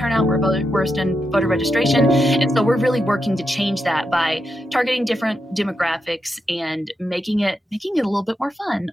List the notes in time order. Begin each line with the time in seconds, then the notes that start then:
Already playing: D2 D3 F#3 C4 A4 C5 F#5
0.16 D3 E3 A3
0.74 A4
1.03 F#4
1.34 E4
1.65 D4
1.84 C#3
1.92 C3
1.98 D#4 C#5
2.08 F4